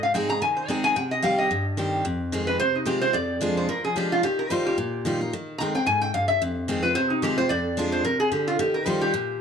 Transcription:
Already playing: G#2
0.03 F5
0.14 G#3 C4 D#4 G#4 G5
0.29 D#4 G#4 A#5
0.42 D#3 G#5
0.57 C5
0.68 G#3 C4 D#4 G#4 D#5
0.84 G#5
0.96 C3 G5
1.11 D#5
1.22 D#3 G3 C4 G4 F5
1.38 D#5
1.51 G2
1.77 D#3 G3 C4 G4
2.05 F2
2.32 D#3 G#3 C4 F4
2.47 B4
2.60 C3 C5
2.75 D#4
2.85 D#3 G#3 C4 F4 G4
3.02 C5
3.13 F2 D5
3.41 F3 G#3 D4 F4
3.57 C5
3.69 F3 A#4
3.84 G#4
3.96 F3 G#3 D4 F4 G4
4.12 F4
4.23 D#3 G4
4.39 A#4
4.50 D#3 G3 D#4 F4 C5
4.66 G4
4.78 A#2
5.05 D#3 G3 D#4 F4
5.21 D#4 F4
5.33 D#3
5.58 D#3 G#3 C4 A#5
5.75 G#3 C4 G5
5.86 G#2 G#5
6.01 G5
6.14 G2 F5
6.28 E5
6.42 F2
6.68 D#3 G#3 C4 F4
6.83 C4 F4 B4
6.95 C3 C5
7.10 D#4
7.22 D#3 G#3 C4 F4 G4
7.38 C4 F4 C5
7.49 F2 D5
7.77 F3 G#3 D4 F4
7.92 C5
8.05 C3 A#4
8.20 G#4
8.32 D3 G4
8.48 F4
8.59 D#3 G4
8.74 A#4
8.86 D#3 G3 D#4 F4 C5
9.01 G4
9.14 A#2

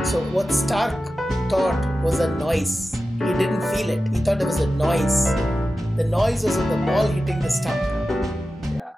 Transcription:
0.08 D2, brush sweep, kick, snare, crash
0.48 C#2 F#3 A3 C#4 E4, kick, snare, hi-hat pedal
0.62 snare
0.75 muted upright bass stroke, snare
0.89 E2 A4, brush sweep, kick, snare
1.18 B4
1.29 B1 A4, kick, snare, hi-hat pedal
1.56 G3 B3 C#4 G4 A#4, muted upright bass stroke, snare
1.70 C#2 B4, brush sweep, kick, snare
2.11 E2 G3 B3 C#4 E4, kick, snare, hi-hat pedal
2.38 snare
2.52 F#2, brush sweep, kick, snare
2.79 muted upright bass stroke
2.93 A#2, kick, snare, hi-hat pedal
3.20 F#3 A3 C#4 D4
3.33 B2 A4 C#5, brush sweep, kick, snare
3.38 C#4 F#4
3.62 D4 A4 B4 D5
3.74 A2, kick, snare, hi-hat pedal
4.14 D2, brush sweep, kick, snare
4.41 F#3 A3 C#4 D4
4.55 C#2, kick, snare, hi-hat pedal
4.83 G3 A#3 D4 E4, snare
4.96 C2 A#4 D5, brush sweep, kick, snare
5.00 D4 G4
5.25 E4 A#4 C5 E5
5.36 A#1 G3 A#3 D4 E4, snare, hi-hat pedal
5.77 A1, brush sweep, kick, snare
6.18 G1, snare, hi-hat pedal
6.32 snare
6.46 F#3 A3 C#4 E4, snare
6.59 D2 E4 A4 C#5 E5, brush sweep, kick, snare, crash
6.82 F5
6.87 F#4 C#5 D5 F#5
7.00 C#2, kick, snare, hi-hat pedal
7.26 F#5, snare
7.40 B1 E5, brush sweep, kick, snare
7.68 D5, snare, ride
7.81 A1, hi-hat pedal
8.08 G3 B3 D4 F#4 B4, muted upright bass stroke, snare
8.22 E2, brush sweep, kick, snare
8.63 D2, kick, snare, hi-hat pedal

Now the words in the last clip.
So what Starc thought was a noise. He didn't feel it. He thought it was a noise. The noise was of the ball hitting the stump. Yeah.